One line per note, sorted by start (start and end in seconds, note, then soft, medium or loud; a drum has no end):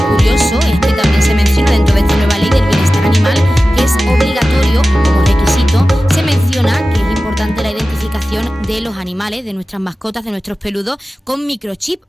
0.00 0.38 E3 medium
0.00 0.38 C#4 medium
0.00 0.38 D#4 medium
0.00 0.21 F#4 loud
0.00 0.38 G#4 loud
0.09 0.18 E2 medium
0.19 0.92 C#2 loud
0.19 0.61 G#4 loud
0.19 kick loud
0.19 closed hi-hat medium
0.40 0.46 E3 loud
0.40 0.46 C#4 medium
0.40 0.46 D#4 medium
0.40 0.46 G#4 loud
0.40 closed hi-hat medium
0.40 high conga medium
0.61 closed hi-hat medium
0.73 low conga medium
0.82 0.88 E3 medium
0.82 0.88 C#4 medium
0.82 0.88 D#4 medium
0.82 0.88 G#4 medium
0.82 1.05 A4 loud
0.82 closed hi-hat medium
0.82 high conga medium
0.82 low woodblock medium
1.04 1.87 C#2 medium
1.04 1.67 G#4 loud
1.04 snare loud
1.04 closed hi-hat medium
1.25 1.31 E3 medium
1.25 1.31 C#4 medium
1.25 1.31 D#4 medium
1.25 1.31 G#4 medium
1.25 closed hi-hat medium
1.46 closed hi-hat medium
1.57 1.65 E3 medium
1.57 1.65 C#4 medium
1.57 1.65 D#4 medium
1.57 1.65 G#4 loud
1.67 2.07 E3 medium
1.67 2.07 C#4 medium
1.67 2.07 D#4 medium
1.67 2.07 G#4 medium
1.67 closed hi-hat medium
1.88 2.32 C#2 loud
1.88 3.17 E4 loud
1.88 kick loud
1.88 closed hi-hat medium
2.09 2.15 E3 medium
2.09 2.15 C#4 medium
2.09 2.15 D#4 medium
2.09 2.15 G#4 loud
2.09 snare medium
2.09 closed hi-hat medium
2.30 3.46 F#2 loud
2.30 closed hi-hat medium
2.42 low conga medium
2.51 2.57 E3 medium
2.51 2.57 C#4 medium
2.51 2.57 D#4 medium
2.51 2.57 G#4 medium
2.51 kick medium
2.51 closed hi-hat medium
2.51 low woodblock medium
2.73 snare loud
2.73 closed hi-hat medium
2.93 3.00 E3 medium
2.93 2.99 C#4 medium
2.93 2.99 D#4 medium
2.93 2.99 G#4 medium
2.93 closed hi-hat medium
3.04 3.10 E3 loud
3.04 3.10 C#4 medium
3.04 3.10 D#4 medium
3.04 3.10 G#4 loud
3.04 high conga medium
3.15 3.37 D#4 medium
3.15 closed hi-hat medium
3.26 low woodblock soft
3.36 3.42 E3 medium
3.36 3.42 C#4 medium
3.36 3.42 D#4 medium
3.36 3.80 E4 loud
3.36 3.42 G#4 medium
3.36 closed hi-hat medium
3.47 3.56 E2 medium
3.57 4.30 C#2 loud
3.57 kick loud
3.57 closed hi-hat medium
3.78 3.84 E3 loud
3.78 3.84 C#4 medium
3.78 3.84 D#4 medium
3.78 4.01 F#4 medium
3.78 3.84 G#4 loud
3.78 closed hi-hat medium
3.78 high conga medium
3.99 4.41 G#4 loud
3.99 closed hi-hat medium
4.10 low conga medium
4.20 4.26 E3 medium
4.20 4.26 C#4 medium
4.20 4.26 D#4 medium
4.20 4.26 G#4 medium
4.20 closed hi-hat medium
4.20 high conga medium
4.20 low woodblock medium
4.42 5.25 C#2 medium
4.42 4.64 G#4 loud
4.42 snare loud
4.42 closed hi-hat medium
4.63 4.69 E3 medium
4.63 4.69 C#4 medium
4.63 4.69 D#4 medium
4.63 4.86 E4 medium
4.63 4.69 G#4 medium
4.63 closed hi-hat medium
4.84 5.28 F#4 loud
4.84 closed hi-hat medium
4.95 5.03 E3 medium
4.95 5.03 C#4 medium
4.95 5.03 D#4 medium
4.95 5.03 G#4 loud
5.05 5.45 E3 medium
5.05 5.45 C#4 medium
5.05 5.45 D#4 medium
5.05 5.45 G#4 loud
5.05 closed hi-hat medium
5.26 5.68 E4 medium
5.26 kick loud
5.26 closed hi-hat medium
5.47 5.53 E3 loud
5.47 5.53 C#4 medium
5.47 5.53 D#4 medium
5.47 5.53 G#4 loud
5.47 snare medium
5.47 closed hi-hat medium
5.68 6.84 F#2 loud
5.68 closed hi-hat medium
5.80 low conga medium
5.89 5.95 E3 medium
5.89 5.95 C#4 medium
5.89 5.95 D#4 medium
5.89 5.95 G#4 medium
5.89 kick medium
5.89 closed hi-hat soft
5.89 low woodblock medium
6.11 snare loud
6.11 closed hi-hat medium
6.32 6.38 E3 medium
6.32 6.38 C#4 medium
6.32 6.38 D#4 medium
6.32 6.38 G#4 medium
6.32 closed hi-hat medium
6.43 high conga medium
6.53 closed hi-hat medium
6.64 6.72 E3 loud
6.64 6.72 C#4 medium
6.64 6.72 D#4 medium
6.64 6.72 G#4 loud
6.64 low woodblock medium
6.74 7.14 E3 medium
6.74 7.14 C#4 medium
6.74 7.14 D#4 medium
6.74 6.96 D#4 loud
6.74 7.14 G#4 loud
6.74 closed hi-hat soft
6.85 6.94 E2 medium
6.95 7.68 C#2 loud
6.95 7.39 E4 loud
6.95 kick loud
6.95 closed hi-hat medium
7.16 7.22 E3 loud
7.16 7.22 C#4 medium
7.16 7.22 D#4 medium
7.16 7.22 G#4 loud
7.16 closed hi-hat medium
7.16 high conga medium
7.37 7.60 D#4 loud
7.37 closed hi-hat medium
7.49 low conga medium
7.58 7.64 E3 medium
7.58 7.64 C#4 medium
7.58 9.91 C#4 loud
7.58 7.64 D#4 medium
7.58 7.64 G#4 medium
7.58 closed hi-hat medium
7.58 high conga medium
7.58 low woodblock medium
7.80 8.63 C#2 medium
7.80 snare loud
7.80 closed hi-hat medium
8.00 8.07 E3 medium
8.00 8.06 C#4 medium
8.00 8.06 D#4 medium
8.00 8.07 G#4 medium
8.00 closed hi-hat medium
8.22 closed hi-hat medium
8.33 8.41 E3 medium
8.33 8.41 C#4 medium
8.33 8.41 D#4 medium
8.33 8.41 G#4 loud
8.43 8.83 E3 medium
8.43 8.83 C#4 medium
8.43 8.83 D#4 medium
8.43 8.83 G#4 medium
8.43 closed hi-hat medium
8.64 9.08 C#2 loud
8.64 kick loud
8.64 closed hi-hat medium
8.85 8.91 E3 loud
8.85 8.91 C#4 medium
8.85 8.91 D#4 medium
8.85 8.91 G#4 loud
8.85 snare medium
8.85 closed hi-hat medium
8.85 high conga medium
8.96 low woodblock medium
9.06 9.71 F#2 loud
9.06 closed hi-hat medium
9.17 low conga medium
9.27 9.33 E3 medium
9.27 9.33 C#4 medium
9.27 9.33 D#4 medium
9.27 9.33 G#4 medium
9.27 kick medium
9.27 closed hi-hat medium
9.27 low woodblock medium
9.49 snare loud
9.49 closed hi-hat medium
9.69 10.11 C#2 loud
9.69 9.76 E3 medium
9.69 9.76 C#4 medium
9.69 9.76 D#4 medium
9.69 9.76 G#4 medium
9.69 closed hi-hat medium
9.69 low conga medium
9.81 high conga medium
9.91 closed hi-hat medium
10.02 10.10 E3 medium
10.02 10.10 C#4 medium
10.02 10.10 D#4 medium
10.02 10.10 G#4 loud
10.02 low woodblock medium
10.12 10.32 E3 medium
10.12 10.32 C#4 medium
10.12 10.32 D#4 medium
10.12 10.32 G#4 medium
10.12 closed hi-hat medium